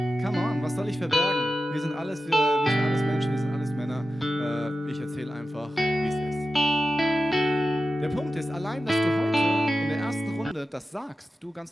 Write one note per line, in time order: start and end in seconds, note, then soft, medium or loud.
0.00 1.10 B2 medium
0.00 1.89 F#4 medium
0.34 2.67 D4 soft
1.11 2.66 D3 medium
1.11 2.32 B4 loud
2.32 2.67 A4 medium
2.66 4.22 B2 medium
2.66 4.20 D3 soft
2.66 5.79 G3 soft
2.66 5.00 G4 medium
4.22 7.33 D3 medium
5.77 8.90 D2 medium
5.77 6.98 F#4 loud
6.55 7.77 D4 medium
6.99 7.32 E4 medium
7.33 8.89 D3 medium
7.33 8.89 F#4 loud
8.88 10.45 A2 medium
8.88 10.41 A3 soft
8.88 9.67 E4 medium
9.34 9.67 D4 medium
9.68 10.52 C#4 medium
10.45 10.52 D2 medium
10.45 10.52 D3 soft